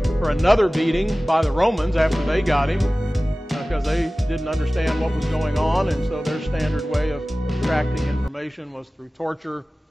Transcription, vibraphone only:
0.05 B4
2.82 B4
3.16 D#5
3.50 F5
4.18 D#5
4.53 A#4
4.86 B4
5.56 B4

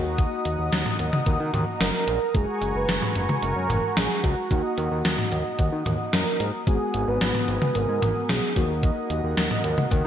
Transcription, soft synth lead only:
Already playing: F#4
1.81 A#4
2.35 G#4
2.75 B4
3.43 A#4
3.97 G#4
4.24 F#4
6.13 A#4
6.67 G#4
7.08 B4
7.75 A#4
8.29 G#4
8.56 F#4

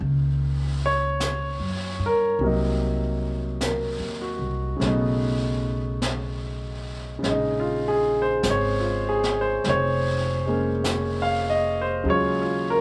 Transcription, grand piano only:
Already playing: D#3 A#3 F4 G#4
0.86 C#5
2.06 A#4
2.41 C3 F#3 A#3
2.46 D#4
3.63 A#4
4.22 F#4
4.76 C#3 A3
4.83 B3 D#4
7.19 C#3 G#3
7.30 D#4
7.60 F4
7.88 G#4
8.22 C5
8.50 C#5
8.80 F4
9.09 G#4
9.41 C5
9.65 C5
9.69 C#5
10.46 G#3 A#3 C#4
11.22 F5
11.50 D#5
11.81 C5
12.04 C#3 F#3 G#3
12.09 F4 C#5
12.42 F4
12.70 A#4

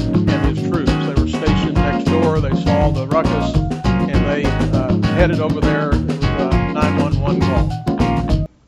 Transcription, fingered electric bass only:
0.15 G#2
1.17 D#2
1.47 F#1
1.63 muted fingered electric bass stroke
1.76 F#1
2.07 F#2
2.36 F#1
2.66 F#2
2.81 F#1
3.12 muted fingered electric bass stroke
3.25 A#1
3.55 F#1
3.84 C2
4.00 muted fingered electric bass stroke
4.14 G#1
4.43 G#1
4.90 G#2
5.92 D#2
6.22 F#1
6.52 F#1
6.82 F#2
7.11 F#1
7.41 F#2
7.56 F#1
7.87 muted fingered electric bass stroke
8.00 A#1
8.30 F#1

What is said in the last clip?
and his troops. They were stationed next door. They saw the ruckus and they uh, headed over there. It was a 911 call.